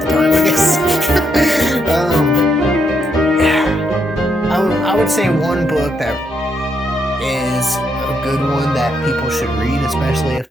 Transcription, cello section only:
\new Staff \with { instrumentName = "Cello section" } { \time 2/4 \key c \minor \tempo 4 = 116 ees'4 g'16 f'8 ees'16 | d'8 d'8 bes8 r8 | d'4 f'16 ees'8 d'16 | ees'4 ees8 g8 |
aes4 d'4 | c'4. r8 | c,2 | b,4 c4 |
ees2 | d4 ees4 | }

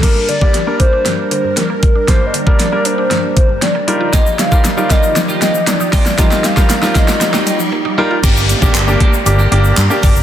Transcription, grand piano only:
\new Staff \with { instrumentName = "Grand piano" } { \time 4/4 \key g \minor \tempo 4 = 117 <g bes d' bes'>8 r16 <g bes d' g'>16 r16 <g bes d' bes'>4~ <g bes d' bes'>16 r4. | <g bes d' c''>8 r16 <g bes d' bes'>16 r16 <g bes d' bes'>4~ <g bes d' bes'>16 r4 <g ees' f' bes'>8~ | <g ees' f' bes'>8 r16 <g ees' f' bes'>16 r16 <g ees' f' bes'>4~ <g ees' f' bes'>16 r4. | <g ees' f' bes'>8 r16 <g ees' f' bes'>16 r16 <g ees' f' bes'>4~ <g ees' f' bes'>16 r4 <g ees' f' bes'>16 r16 |
<bes d' g'>8 r16 <bes d' g'>16 r16 <bes d' g'>8 r16 <bes d' g'>16 r16 <bes d' g'>8 r16 <bes d' g'>8 r16 | }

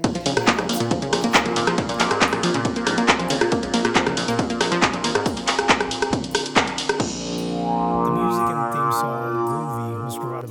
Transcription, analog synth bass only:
\new Staff \with { instrumentName = "Analog synth bass" } { \clef bass \time 4/4 \key aes \mixolydian \tempo 4 = 138 r8 bes,,16 r16 bes,,16 bes,,16 bes,,16 bes,16 r8 bes,,16 r8 bes,,16 aes,,16 r16 | r8 bes,,16 r16 bes,,16 bes,,16 bes,,16 bes,16 r8 bes,,16 r8 bes,,16 aes,,16 r16 | r8 bes,,16 r16 bes,,16 bes,,16 bes,,16 bes,16 r8 bes,,16 r8 bes,,16 aes,,16 r16 | r1 |
bes,,2. r4 | r1 | }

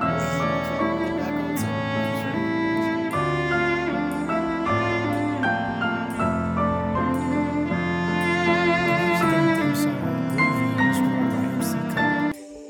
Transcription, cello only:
\new Staff \with { instrumentName = "Cello" } { \time 4/4 \key d \minor \tempo 4 = 78 cis'4 e'8 d'8 cis'4 e'4 | f'4 d'8 e'8 f'8 d'8 bes4 | a4 c'8 d'8 f'2 | e'8 d'8 c'2 bes8 d'8 | }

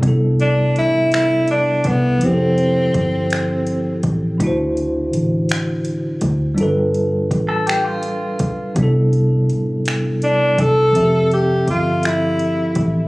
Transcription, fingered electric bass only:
\new Staff \with { instrumentName = "Fingered electric bass" } { \clef bass \time 6/8 \key c \major \tempo 4. = 55 c,4 a,,4. c,8 | f,,4 g,,4. a,,8 | d,4 a,,4. d,8 | g,,4 a,,4. g,,8 |
c,4 a,,4. c,8 | f,,4 g,,4. a,,8 | }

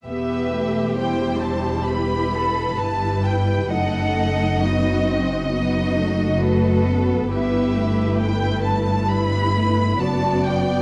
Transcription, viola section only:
\new Staff \with { instrumentName = "Viola section" } { \time 4/4 \key e \minor \tempo 4 = 67 << { g'4 e'4 e'4 e'4 | dis'2 dis'4 fis'4 | e'2 e'4 fis'4 | } \\ { b8 a8 g2 g4 | a4 b8 c'8 b8 a8 a8 b8 | b8 a4. g8 a8 b4 | } >> }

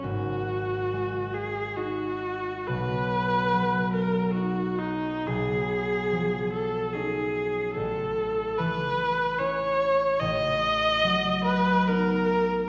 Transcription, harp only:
\new Staff \with { instrumentName = "Harp" } { \time 3/4 \key b \mixolydian \tempo 4 = 72 <gis,, dis' fis'>4 gis4 dis'4 | b,,4 fis4 dis'4 | b,,4 eis4 <cis' dis'>4 | a,,4 e4 <cis' e'>4 |
a,,4 fis4 <b dis'>4 | }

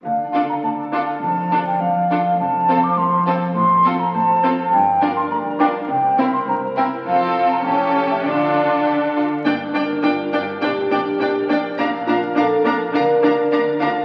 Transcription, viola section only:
\new Staff \with { instrumentName = "Viola section" } { \time 2/4 \key d \minor \tempo 4 = 102 r8 d'8 r8 d'8 | r8 d'8 r8 d'8 | r8 c'8 r8 c'8 | r8 c'8 r8 c'8 |
r8 d'8 r8 d'8 | r8 c'8 r8 c'8 | c'4 cis'4 | d'4. r8 |
\key g \minor d'8 d'8 d'8 d'8 | d'8 d'8 d'8 d'8 | d'8 d'8 d'8 d'8 | d'8 d'8 d'8 d'8 | }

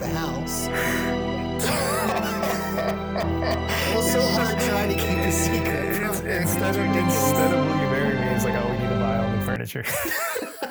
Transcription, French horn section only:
\new Staff \with { instrumentName = "French horn section" } { \time 4/4 \key e \phrygian \tempo 4 = 76 b2 a4 g4 | b2 e'4. r8 | c'2 a4 g4 | }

